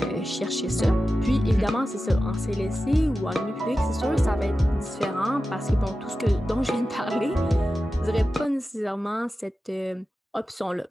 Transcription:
0.00 0.81 E3 medium
0.00 0.83 E3 medium
0.00 0.81 B3 medium
0.00 4.14 C#4 medium
0.00 0.82 E4 soft
0.00 4.14 F#4 medium
0.00 0.86 G#4 medium
0.00 0.86 D#5 medium
0.00 0.80 G#5 medium
0.00 cross-stick loud
0.26 closed hi-hat soft
0.43 closed hi-hat medium
0.68 0.82 A#1 medium
0.68 closed hi-hat medium
0.79 4.11 A3 medium
0.83 1.20 A1 loud
0.83 4.14 A3 medium
0.83 4.13 E4 medium
0.83 kick loud
0.83 closed hi-hat medium
0.87 4.15 F#4 medium
0.91 2.92 C#5 medium
1.08 closed hi-hat medium
1.25 1.48 G#1 loud
1.25 closed hi-hat medium
1.51 kick medium
1.51 closed hi-hat soft
1.67 cross-stick loud
1.67 closed hi-hat medium
1.91 closed hi-hat soft
2.10 2.82 A1 loud
2.10 kick loud
2.10 closed hi-hat medium
2.34 closed hi-hat soft
2.53 closed hi-hat medium
2.75 closed hi-hat soft
2.93 3.29 A1 medium
2.93 kick medium
2.93 closed hi-hat medium
3.15 closed hi-hat medium
3.32 3.58 C#6 medium
3.32 cross-stick loud
3.32 closed hi-hat medium
3.36 3.59 E5 medium
3.59 3.76 D#5 medium
3.59 3.76 B5 medium
3.59 closed hi-hat soft
3.77 4.13 D2 loud
3.77 4.00 C#5 medium
3.77 4.00 A5 medium
3.77 closed hi-hat medium
4.02 4.41 A4 medium
4.02 4.41 F#5 medium
4.02 closed hi-hat medium
4.12 7.45 C#3 medium
4.12 7.46 B3 medium
4.18 4.75 C#2 loud
4.18 7.48 C#3 medium
4.18 7.48 G#3 medium
4.18 8.46 B3 medium
4.18 7.48 E4 medium
4.18 6.64 E4 medium
4.18 8.46 F#4 medium
4.18 8.46 D#5 medium
4.18 kick loud
4.18 closed hi-hat medium
4.22 6.66 F#4 medium
4.22 6.67 D#5 medium
4.42 closed hi-hat medium
4.59 kick medium
4.59 closed hi-hat medium
4.86 closed hi-hat soft
5.01 cross-stick loud
5.01 closed hi-hat medium
5.25 closed hi-hat soft
5.44 closed hi-hat medium
5.68 5.83 A1 medium
5.68 kick medium
5.68 closed hi-hat soft
5.87 closed hi-hat medium
6.09 closed hi-hat soft
6.27 6.62 G#1 medium
6.27 kick medium
6.27 closed hi-hat medium
6.49 closed hi-hat soft
6.65 7.08 G#5 medium
6.65 cross-stick loud
6.65 closed hi-hat medium
6.69 7.08 B4 medium
6.93 closed hi-hat soft
7.10 7.34 G#4 medium
7.10 7.33 E5 medium
7.10 closed hi-hat medium
7.35 7.49 F2 medium
7.35 7.75 E4 medium
7.35 7.74 C#5 medium
7.35 closed hi-hat medium
7.46 8.46 E3 medium
7.51 7.87 E2 loud
7.51 8.46 E3 medium
7.51 8.46 B3 medium
7.51 8.46 G#4 medium
7.51 kick loud
7.51 closed hi-hat medium
7.59 8.46 D#5 medium
7.75 closed hi-hat medium
7.92 8.14 D#2 medium
7.92 closed hi-hat medium
8.18 kick medium
8.18 closed hi-hat soft
8.34 cross-stick loud
8.34 closed hi-hat medium

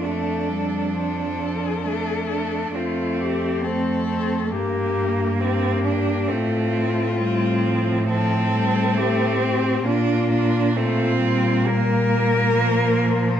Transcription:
0.00 2.74 F2 soft
0.00 0.50 A3 soft
0.00 1.81 D4 soft
0.04 0.93 A4 soft
0.49 0.94 G3 soft
0.93 1.86 F3 soft
0.93 2.72 A4 soft
1.84 2.74 A3 soft
1.84 2.29 D4 soft
2.30 2.77 D4 soft
2.74 4.53 F2 soft
2.74 3.64 A3 soft
2.74 3.65 C4 soft
2.74 3.22 F4 soft
3.20 3.66 G4 soft
3.63 4.55 A3 soft
3.63 4.07 C4 soft
3.63 4.53 A4 soft
4.08 4.52 C4 soft
4.51 6.31 G2 soft
4.51 6.30 A#3 soft
4.51 5.42 A#3 soft
4.51 5.40 G4 soft
5.40 5.84 C4 medium
5.40 6.32 G4 soft
5.84 6.30 D4 soft
6.28 9.84 A2 medium
6.28 7.21 A3 medium
6.28 7.19 C4 soft
6.28 8.09 F4 medium
7.20 7.66 G3 medium
7.20 8.08 C4 medium
7.65 8.09 F3 medium
8.09 8.52 F3 medium
8.09 9.81 C4 medium
8.09 8.99 A4 medium
8.53 8.97 G3 medium
8.95 9.41 A3 medium
8.95 9.87 G4 medium
9.39 9.86 C4 medium
9.84 13.40 A#2 medium
9.84 10.77 A#3 medium
9.84 10.29 D4 medium
9.84 10.76 F4 medium
10.30 10.78 D4 medium
10.76 11.20 A3 medium
10.76 11.68 C4 medium
10.76 11.68 F4 medium
11.21 12.57 G3 medium
11.66 13.40 A#3 medium
11.66 13.40 A#4 medium
12.56 13.40 F3 medium

